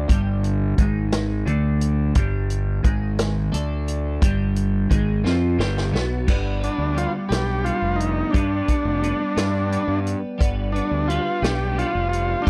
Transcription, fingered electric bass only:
0.09 0.74 G1 medium
0.78 1.43 G#1 medium
1.46 2.11 D2 medium
2.15 2.80 G1 medium
2.84 3.49 G#1 loud
3.54 4.18 D2 medium
4.22 4.87 G1 medium
4.91 5.22 G#1 medium
5.24 5.56 F2 medium
5.59 5.91 G1 medium
5.93 6.25 B1 medium
6.28 6.68 G1 medium
6.78 7.05 D2 medium
7.30 7.70 B1 medium
7.82 8.22 F1 medium
8.34 8.60 G2 medium
8.85 9.11 F1 medium
9.37 9.76 G2 medium
9.88 10.14 G2 medium
10.41 10.80 G1 medium
10.91 11.18 D2 medium
11.42 11.82 B1 medium
11.95 12.34 F1 medium
12.47 12.50 G2 medium

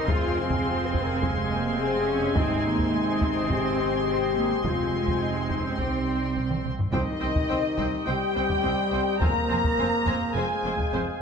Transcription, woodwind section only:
0.00 2.32 C4 medium
0.00 2.32 C5 medium
0.06 5.78 G#3 medium
0.06 2.35 F5 medium
2.39 6.62 C4 medium
2.39 4.66 C5 medium
2.39 4.66 D#5 medium
4.67 6.66 C5 medium
5.80 6.65 G4 medium
6.94 11.21 C4 medium
6.94 9.18 G4 medium
6.94 11.21 C5 medium
6.94 9.18 D#5 medium
9.21 11.21 G#4 medium
9.21 11.21 F5 medium

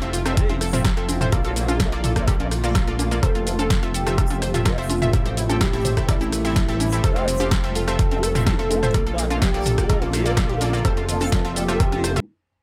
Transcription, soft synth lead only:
3.23 3.85 A4 loud
3.94 4.57 G4 loud
4.66 5.63 F4 loud
5.61 6.04 G4 medium
6.09 6.95 E4 loud
7.04 7.66 C5 loud
7.75 8.37 A4 loud
8.47 9.33 A4 loud
9.42 9.85 G4 medium
9.90 10.76 F4 loud
10.85 11.47 A4 loud
11.56 12.19 G4 loud

